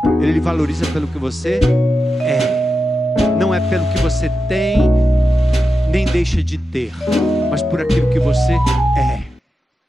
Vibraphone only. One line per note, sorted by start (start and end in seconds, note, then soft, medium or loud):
1.44 1.66 B4 medium
1.69 2.14 C#5 medium
2.20 3.23 D#5 medium
3.23 4.55 E5 medium
4.54 6.05 D#5 medium
7.01 7.12 D5 medium
7.21 7.42 D#5 medium
7.42 7.66 E5 medium
7.57 7.73 C#5 medium
7.80 7.91 A#4 medium
8.00 8.20 B4 medium
8.21 8.43 D#5 medium
8.36 8.38 F#5 medium
8.53 8.64 B5 medium
8.65 8.70 A5 medium
8.77 9.05 G#5 medium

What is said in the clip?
Ele lhe valoriza pelo que você é. Não é pelo que você tem, nem deixa de ter, mas por aquilo que você é.